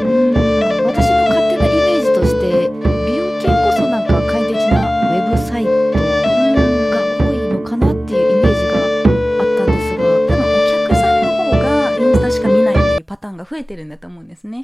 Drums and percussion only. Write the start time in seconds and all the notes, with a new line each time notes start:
0.05 frame drum
0.36 frame drum
0.98 frame drum
1.29 frame drum
1.60 frame drum
2.22 frame drum
2.54 frame drum
2.85 frame drum
3.47 frame drum
3.78 frame drum
4.09 frame drum
4.71 frame drum
5.02 frame drum
5.33 frame drum
5.95 frame drum
6.26 frame drum
6.57 frame drum
6.89 frame drum
7.20 frame drum
7.51 frame drum
7.82 frame drum
8.44 frame drum
8.75 frame drum
9.05 frame drum
9.67 frame drum
9.99 frame drum
10.29 frame drum
10.91 frame drum
11.22 frame drum
11.52 frame drum
12.14 frame drum
12.45 frame drum
12.76 frame drum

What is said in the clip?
うんなんか私の勝手なイメージとして、美容系こそなんか簡易的なウェブサイトうんが多いのかなっていうイメージがあったんですが、多分お客さんの方がインスタしか見ないっていうパターンが増えてるんだと思うんですね。